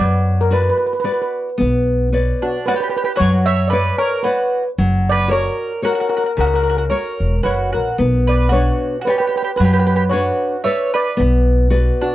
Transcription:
Already playing: F#3
0.00 F#2 D5
0.41 A#4
0.51 F#4 B4 D5
0.62 B4
0.70 B4
0.78 B4
0.87 B4
0.93 B4
1.00 B4
1.04 F#4 B4 D5
1.12 B4
1.22 B4
1.58 B1 B3
2.13 B4 C#5 D5
2.42 D4 F#4
2.66 F#4 B4 C#5 D5
2.74 G4 B4
2.80 G4 B4
2.90 G4 B4
2.97 G4 B4
3.04 G4 B4
3.16 F#3 F#4 C#5
3.20 F#2
3.46 C#5 E5
3.68 B4 D5
3.72 B4 C#5 D5
3.98 A#4 C#5
4.23 F#4 B4 C#5 D5
4.78 F#1 F#3
5.09 B4 D5
5.28 F#4 A#4 C#5
5.82 F#4 A#4 C#5
5.94 F#4 A#4
6.00 F#4 A#4
6.09 F#4 A#4
6.17 F#4 A#4
6.24 F#4 A#4
6.37 C#2 C#3 F#4 A#4
6.47 F#4 A#4
6.54 F#4 A#4
6.63 F#4 A#4
6.70 F#4 A#4
6.77 F#4 A#4
6.90 F#4 A#4 C#5
7.20 E1
7.43 F#1 F#4 A#4 B4 C#5
7.73 A#1 F#4 A#4
7.98 B1 B3
8.27 B4 D5
8.49 F#4 B4 C#5
8.53 D4
9.01 F#4 B4
9.07 G4 B4 C#5 D5
9.12 B4
9.18 G4 B4
9.27 G4 B4
9.36 G4 B4
9.43 G4 B4
9.56 F#2 F#3 F#4 B4
9.64 G4
9.73 G4 B4
9.79 G4 B4
9.86 G4 B4
9.96 G4 B4
10.09 D4 F#4 B4 C#5
10.64 B4 C#5 D5 E5
10.94 B4 D5
11.17 B1 B3
11.70 F#4 B4 D5
12.01 D4 F#4

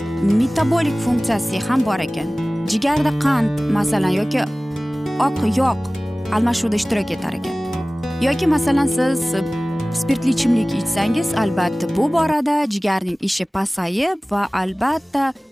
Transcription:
Already playing: E2 G#3 B3
0.00 E3
0.30 A2
0.59 A2
0.90 C#4
1.19 E3
1.49 B3
1.80 A2
2.08 C#4
2.38 E3
2.68 D3
2.97 D3
3.26 D4
3.58 A3
3.88 A3
4.16 D3
4.46 D4
4.76 A3
5.06 F#4
5.36 F#2
5.65 C#4
5.95 F#3
6.25 A3
6.56 F#2
6.85 C#4
7.14 F#3
7.45 F#4
7.73 E2
8.03 B3
8.34 E3
8.63 G#3
8.91 E2
9.22 B3
9.52 E3
9.80 A2
10.11 A2
10.40 C#4
10.71 E3
11.01 B3
11.30 A2
11.60 C#4
11.89 E3
12.19 E2

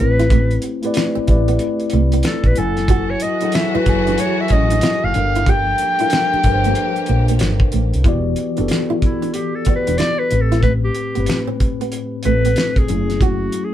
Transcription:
Already playing: A3
0.00 A1 C4 E4 G4 B4
0.19 E4, snare, closed hi-hat
0.30 A3, kick, closed hi-hat
0.51 closed hi-hat
0.62 muted nylon-string guitar stroke, closed hi-hat
0.82 A3 B3 E4 G4 B4, closed hi-hat
0.87 D5
0.94 finger snap, snare, closed hi-hat
1.15 C4, muted fretless electric bass stroke
1.27 A1 A3 E4 G4 B4, muted nylon-string guitar stroke, kick, closed hi-hat
1.31 D5
1.48 B3, closed hi-hat
1.59 muted nylon-string guitar stroke, closed hi-hat
1.80 closed hi-hat
1.90 C2 A3, closed hi-hat
2.12 B3, closed hi-hat
2.23 A4, finger snap, snare, closed hi-hat
2.44 A1 B4, kick, closed hi-hat
2.56 F#1 F#3 C#4 E4 A4 G#5, closed hi-hat
2.60 F#5
2.77 snare, closed hi-hat
2.88 E3 F#3 F#4, kick, closed hi-hat
3.10 C#5
3.20 D#5, muted nylon-string guitar stroke, closed hi-hat
3.40 F#3 D4 E4 G#4 A4, closed hi-hat
3.45 F#5
3.52 E5, finger snap, snare, closed hi-hat
3.75 E4 B4, muted fretless electric bass stroke
3.85 F#1 F#3 E4 G#4 A4, muted nylon-string guitar stroke, kick, closed hi-hat
3.89 G#5
4.07 D4, closed hi-hat
4.18 C#5, muted nylon-string guitar stroke, closed hi-hat
4.41 E5
4.48 A1 D#5, kick, closed hi-hat
4.53 C#4
4.70 D4, closed hi-hat
4.81 E4, finger snap, snare, closed hi-hat
5.04 F#1 F5
5.14 G1 F3 G3 A#3 D4 G4 A4 A#4, muted nylon-string guitar stroke, closed hi-hat
5.18 F5
5.35 E4, closed hi-hat
5.46 G4 G5, kick, closed hi-hat
5.78 muted nylon-string guitar stroke, closed hi-hat
5.98 G3 D4 E4 A4 A#4, closed hi-hat
6.03 F5
6.10 finger snap, snare, closed hi-hat
6.33 D4, muted fretless electric bass stroke
6.42 G1 G3 D4 A4 A#4, muted nylon-string guitar stroke, kick, closed hi-hat
6.47 B4
6.53 C5
6.64 A#3, closed hi-hat
6.75 muted nylon-string guitar stroke, closed hi-hat
6.96 closed hi-hat
7.06 A#1 B3, closed hi-hat
7.28 A#3, closed hi-hat
7.39 G1, finger snap, snare, closed hi-hat
7.60 kick
7.72 A1 A3, closed hi-hat
7.94 C2, closed hi-hat
8.04 E1 E3 B3 E4 F#4 G4, kick, closed hi-hat
8.08 D5
8.36 muted nylon-string guitar stroke, closed hi-hat
8.56 F#1 E3 B3 D4 F#4 G4, closed hi-hat
8.61 A4
8.68 finger snap, snare, closed hi-hat
8.90 E4
9.02 E4, muted nylon-string guitar stroke, kick, closed hi-hat
9.22 D4, closed hi-hat
9.34 G4, muted nylon-string guitar stroke, closed hi-hat
9.55 A4
9.65 E3 B3 F#4 G4, muted fretless electric bass stroke, kick, closed hi-hat
9.70 D5
9.76 B4
9.87 E1 D4, closed hi-hat
9.98 E4 D5, finger snap, snare, closed hi-hat
10.19 B4
10.30 A1 A2 A3 C4 G4, muted nylon-string guitar stroke, closed hi-hat
10.35 B4
10.41 A4
10.52 E4, snare, closed hi-hat
10.63 A3 B4, kick, closed hi-hat
10.84 G4
10.95 muted nylon-string guitar stroke, closed hi-hat
11.15 G1 A2 A3 B3 C4 G4, closed hi-hat
11.20 B4
11.26 finger snap, snare, closed hi-hat
11.47 C4
11.60 muted nylon-string guitar stroke, kick, closed hi-hat
11.81 B3, closed hi-hat
11.92 muted nylon-string guitar stroke, closed hi-hat
12.23 A1 A2 A3 C4 B4, closed hi-hat
12.27 G4 A4
12.45 B3, closed hi-hat
12.56 finger snap, snare, closed hi-hat
12.76 G#4, kick, closed hi-hat
12.88 F#1 F#3 C#4 E4 G#4, closed hi-hat
12.92 A3
13.10 snare, closed hi-hat
13.21 F#4, kick, closed hi-hat
13.52 muted nylon-string guitar stroke, closed hi-hat
13.65 G#4

